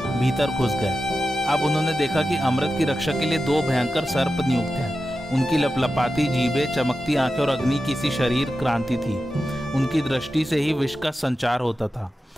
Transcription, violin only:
X:1
M:4/4
L:1/16
Q:1/4=68
K:F
V:1 name="Violin"
g12 f4 | g2 f2 e f a g f6 e2 | d4 c4 d4 z4 |]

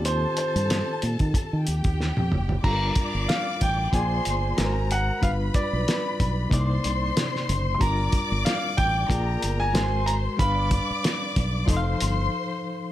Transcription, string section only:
X:1
M:4/4
L:1/8
Q:"Swing 16ths" 1/4=93
K:Gm
V:1 name="String section"
[Aa]4- [Aa] [Gg]3 | [dd']4 [cc']2 [Bb]2 | [=B=b]4 [cc']4 | [dd']4 [Bb]2 [cc']2 |
[dd']4 [cc']4 |]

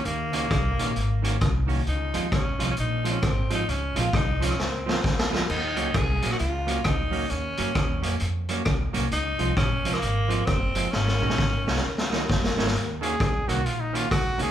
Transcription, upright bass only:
X:1
M:4/4
L:1/8
Q:"Swing" 1/4=132
K:Db
V:1 name="Upright bass" clef=bass
E,, D,, C,, B,,, A,,,2 C,,2 | D,, E,, D,, C,, B,,,2 A,,,2 | D,, B,,, C,,2 D,,2 D,,2 | E,, D,, C,, B,,, D,,2 D,,2 |
E,, G,, E,, F,, F,,2 D,, C,, | D,, C,, B,,, C,, A,,,2 G,,,2 | A,,, B,,, A,,, C,, D,,2 G,,, A,,, | E,,2 D,, C,, B,,,2 D,, D,, |]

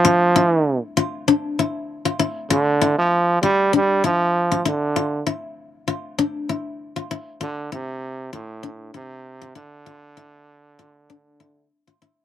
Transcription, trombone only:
X:1
M:4/4
L:1/16
Q:"Swing 16ths" 1/4=98
K:Dm
V:1 name="Trombone" clef=bass
F,4- F, z8 z3 | D,3 F,3 G,2 G,2 F,4 D,2- | D,2 z12 z2 | D,2 C,4 A,,4 C,4 D,2- |
D,12 z4 |]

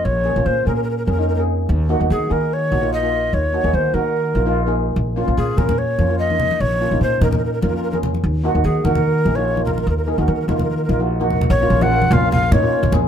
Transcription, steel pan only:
X:1
M:4/4
L:1/16
Q:"Swing 16ths" 1/4=147
K:Bbm
V:1 name="Steel pan"
z2 [B,DA] [B,DF]2 z [B,DA]2 z2 [B,DA] [B,DE] z [B,DA]3 | z2 [B,EG] [B,EG]2 z [B,EA]2 z2 [B,EG] [B,EF] z [B,EF]3 | z2 [B,EG] [B,EA]2 z [B,EG]2 z2 [B,EF] [B,EF] z [B,EA]3 | z2 [B,DF] [B,DF]2 z [B,DA]2 z2 [B,DF] [B,DF] z [B,DE]3 |
z2 [B,DF] [B,DE]2 z [B,DE]2 z2 [B,DF] [B,DF] z [B,DA]3 | z2 [B,EG] [B,EG]2 z [B,EG]2 z2 [B,EA] [B,EF] z [B,EF]3 | z2 [B,EA] [B,EG]2 z [B,EF]2 z2 [B,EF] [B,EG] z [B,EG]3 | z [B,DF] z [B,DF]2 z [B,DF]2 z2 [B,DE] [B,DF]2 z [B,DA]2 |]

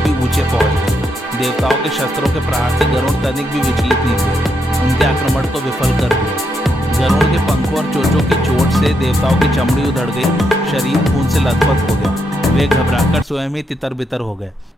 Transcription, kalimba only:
X:1
M:4/4
L:1/16
Q:"Swing 16ths" 1/4=109
K:Em
V:1 name="Kalimba" clef=bass
z16 | z16 | z16 | D, z2 G,2 D,3 B,2 D, z D, z2 G,- |
G, D,3 B,2 D, z D, z2 G,2 D,3 | B,2 D, z D, z2 G,2 D,3 B,2 D, z |]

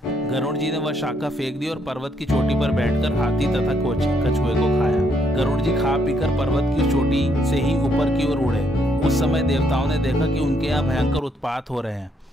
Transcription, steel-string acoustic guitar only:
X:1
M:4/4
L:1/8
Q:"Swing 16ths" 1/4=107
K:Dlyd
V:1 name="Steel-string acoustic guitar"
[D,F,A,DF]4 [D,F,] z [D,F,] z | [D,F,A,DF]2 [F,A,DF] [A,DF] [F,A,DF]2 [F,A,DF] [A,DF] | [D,F,A,DF]2 [F,A,DF] [A,DF] [F,A,DF]2 [F,A,DF] [A,DF] | [C,E,B,CA]2 [E,B,CA] [B,CA] [E,B,CA]2 [E,B,CA] [B,CA] |
[C,E,B,CA]2 [E,B,CA] [B,CA] [E,B,CA]2 [E,B,CA] [B,CA] |]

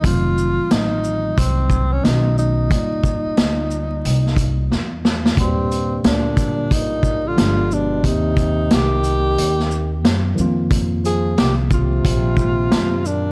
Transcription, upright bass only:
X:1
M:4/4
L:1/16
Q:"Swing 16ths" 1/4=90
K:Eb
V:1 name="Upright bass" clef=bass
F,,,3 z =A,,,4 C,,4 =B,,,4 | z4 D,,4 C,,4 _F,,4 | E,,4 D,,4 B,,,4 G,,,4 | E,,4 C,,4 E,,4 _G,,2 F,,2- |
F,,4 C,,4 B,,,4 _G,,4 |]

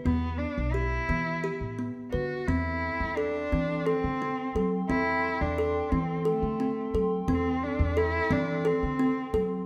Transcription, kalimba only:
X:1
M:7/8
L:1/8
Q:1/4=87
K:Ador
V:1 name="Kalimba"
B,2 G B, G B, B | C2 A C A C A | C2 A C A C A | C2 A C A C A |]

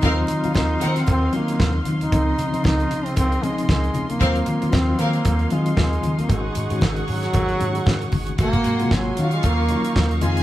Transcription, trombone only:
X:1
M:4/4
L:1/16
Q:"Swing 16ths" 1/4=115
K:Ebdor
V:1 name="Trombone"
E4 E3 C C2 B,3 z2 E- | E4 E3 C C2 A,2 A,3 B,- | B,4 C2 B,4 A,2 A,3 B, | A,4 z2 G,8 z2 |
B,4 G,3 A, B,6 z2 |]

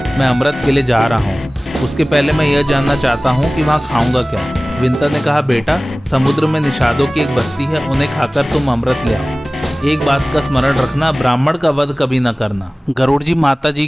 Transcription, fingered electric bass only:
X:1
M:4/4
L:1/8
Q:"Swing" 1/4=106
K:D
V:1 name="Fingered electric bass" clef=bass
A,,, z B,,, z =C,,2 D,,2 | A,,,2 B,,,2 =C,,2 D,,2 | E,,2 A,,2 G,,2 A,,2 | E,,2 F,,2 ^G,,2 C,,2 |
D,,2 E,,2 =C,,2 B,,,2 |]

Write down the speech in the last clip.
मैं अमृत के लिए जा रहा हूँ। उसके पहले मैं यह जानना चाहता हूँ कि वहाँ खाऊँगा क्या। विंता ने कहा, बेटा, समुद्र में निषादों की एक बस्ती है, उन्हें खाकर तुम अमृत ले आओ। एक बात का स्मरण रखना, ब्राह्मण का वध कभी न करना। गरुड़ जी माता जी